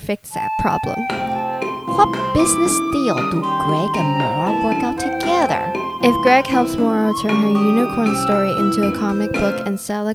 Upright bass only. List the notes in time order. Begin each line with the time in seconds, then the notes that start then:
1.10 F1
1.87 C2
2.65 D#2
3.94 C2
4.72 F2
6.00 C2
6.78 D#2
8.06 C2
8.82 F2
9.34 F1